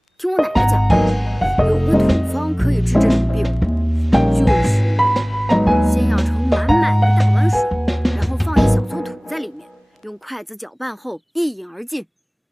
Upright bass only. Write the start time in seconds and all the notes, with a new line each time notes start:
0.56 G#1
1.41 F#1
1.58 F1
2.08 F2
2.59 A#1
3.62 D#2
4.12 A#1
4.64 G#1
5.67 D#2
6.69 G#2
7.54 muted upright bass stroke
7.71 D#2
8.56 G#1